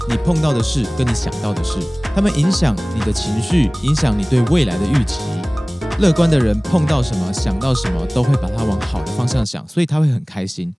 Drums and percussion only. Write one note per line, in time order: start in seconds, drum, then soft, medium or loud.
0.01 closed hi-hat soft
0.01 high woodblock medium
0.01 shaker soft
0.11 kick loud
0.11 clap loud
0.11 closed hi-hat loud
0.11 tambourine medium
0.11 shaker soft
0.25 closed hi-hat soft
0.25 tambourine soft
0.36 open hi-hat medium
0.36 tambourine loud
0.36 shaker medium
0.49 closed hi-hat soft
0.49 tambourine soft
0.49 shaker soft
0.60 kick loud
0.60 closed hi-hat medium
0.60 tambourine medium
0.60 high woodblock medium
0.60 shaker soft
0.73 closed hi-hat soft
0.84 open hi-hat loud
0.84 tambourine loud
0.84 shaker medium
0.98 closed hi-hat soft
0.98 tambourine soft
0.98 shaker soft
1.08 kick loud
1.08 clap loud
1.08 closed hi-hat medium
1.08 tambourine medium
1.08 shaker soft
1.22 closed hi-hat soft
1.22 tambourine soft
1.32 open hi-hat loud
1.32 tambourine loud
1.32 shaker medium
1.46 closed hi-hat soft
1.46 tambourine soft
1.46 shaker soft
1.56 kick loud
1.56 closed hi-hat medium
1.56 tambourine medium
1.56 shaker soft
1.70 closed hi-hat soft
1.70 high woodblock medium
1.81 open hi-hat loud
1.81 tambourine loud
1.81 shaker medium
1.94 closed hi-hat soft
1.94 tambourine soft
1.94 shaker soft
2.04 kick loud
2.04 clap loud
2.04 closed hi-hat loud
2.04 tambourine medium
2.04 shaker soft
2.19 closed hi-hat soft
2.19 tambourine soft
2.29 open hi-hat loud
2.29 tambourine loud
2.29 high woodblock medium
2.29 shaker medium
2.42 closed hi-hat soft
2.42 tambourine soft
2.42 shaker soft
2.53 kick loud
2.53 closed hi-hat medium
2.53 tambourine medium
2.53 high woodblock medium
2.53 shaker soft
2.67 closed hi-hat soft
2.77 open hi-hat loud
2.77 tambourine loud
2.77 shaker medium
2.91 closed hi-hat soft
2.91 tambourine soft
2.91 shaker soft
3.01 kick loud
3.01 clap loud
3.01 closed hi-hat medium
3.01 tambourine medium
3.01 shaker soft
3.15 closed hi-hat soft
3.15 tambourine soft
3.26 open hi-hat loud
3.26 tambourine medium
3.26 shaker medium
3.39 closed hi-hat soft
3.39 tambourine soft
3.39 shaker soft
3.50 kick loud
3.50 closed hi-hat medium
3.50 tambourine medium
3.50 shaker soft
3.64 closed hi-hat soft
3.74 open hi-hat loud
3.74 tambourine loud
3.74 high woodblock medium
3.74 shaker medium
3.88 closed hi-hat soft
3.88 tambourine soft
3.88 high woodblock medium
3.88 shaker soft
3.98 kick loud
3.98 clap loud
3.98 closed hi-hat loud
3.98 tambourine medium
3.98 shaker soft
4.12 closed hi-hat soft
4.12 tambourine soft
4.22 open hi-hat loud
4.22 tambourine medium
4.22 shaker medium
4.36 closed hi-hat soft
4.36 tambourine soft
4.36 shaker soft
4.46 kick loud
4.46 closed hi-hat medium
4.46 tambourine medium
4.46 high woodblock medium
4.46 shaker soft
4.60 closed hi-hat soft
4.71 open hi-hat loud
4.71 tambourine loud
4.71 shaker medium
4.84 closed hi-hat soft
4.84 tambourine soft
4.84 shaker soft
4.95 kick loud
4.95 clap loud
4.95 closed hi-hat medium
4.95 tambourine medium
5.09 closed hi-hat soft
5.09 tambourine soft
5.19 open hi-hat medium
5.19 tambourine loud
5.19 shaker medium
5.33 closed hi-hat soft
5.33 tambourine soft
5.33 shaker soft
5.44 kick loud
5.44 closed hi-hat medium
5.44 tambourine medium
5.44 shaker soft
5.57 closed hi-hat soft
5.57 high woodblock medium
5.68 open hi-hat loud
5.68 tambourine loud
5.68 shaker medium
5.81 closed hi-hat soft
5.81 tambourine soft
5.81 shaker soft
5.92 kick loud
5.92 clap loud
5.92 closed hi-hat medium
5.92 tambourine medium
5.92 shaker soft
6.06 closed hi-hat soft
6.06 tambourine soft
6.16 open hi-hat loud
6.16 tambourine loud
6.16 high woodblock medium
6.16 shaker medium
6.29 closed hi-hat soft
6.29 tambourine soft
6.29 shaker soft
6.40 kick loud
6.40 closed hi-hat medium
6.40 tambourine soft
6.40 high woodblock medium
6.40 shaker soft
6.54 closed hi-hat soft
6.65 open hi-hat loud
6.65 tambourine medium
6.65 shaker medium
6.78 closed hi-hat soft
6.78 tambourine soft
6.78 shaker soft
6.88 kick loud
6.88 clap loud
6.88 closed hi-hat medium
6.88 tambourine medium
6.88 shaker soft
7.02 closed hi-hat soft
7.02 tambourine soft
7.12 open hi-hat medium
7.12 tambourine medium
7.12 shaker medium
7.26 closed hi-hat soft
7.26 tambourine soft
7.26 shaker soft
7.37 kick loud
7.37 closed hi-hat medium
7.37 tambourine medium
7.37 shaker soft
7.51 closed hi-hat soft
7.61 open hi-hat loud
7.61 tambourine medium
7.61 high woodblock medium
7.61 shaker medium
7.75 closed hi-hat soft
7.75 tambourine soft
7.75 high woodblock medium
7.75 shaker soft
7.85 kick loud
7.85 clap loud
7.85 closed hi-hat medium
7.85 tambourine medium
7.85 shaker soft
7.99 closed hi-hat soft
7.99 tambourine soft
8.10 open hi-hat medium
8.10 tambourine medium
8.10 shaker medium
8.23 closed hi-hat soft
8.23 tambourine soft
8.23 shaker soft
8.34 kick loud
8.34 closed hi-hat medium
8.34 tambourine soft
8.34 high woodblock medium
8.34 shaker soft
8.48 closed hi-hat soft
8.58 open hi-hat loud
8.58 tambourine medium
8.58 shaker medium
8.71 closed hi-hat soft
8.71 tambourine soft
8.71 shaker soft
8.82 kick loud
8.82 clap loud
8.82 closed hi-hat medium
8.82 tambourine soft
8.82 shaker soft
8.96 closed hi-hat soft
8.96 tambourine soft
9.06 open hi-hat medium
9.06 tambourine medium
9.06 shaker medium
9.20 closed hi-hat soft
9.20 tambourine soft
9.20 shaker soft
9.31 kick loud
9.31 closed hi-hat loud
9.31 tambourine medium
9.31 shaker soft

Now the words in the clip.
你碰到的事，跟你想到的事，他们影响你的情绪，影响你对未来的预期。乐观的人碰到什么、想到什么，都会把它往好的方向想，所以他会很开心。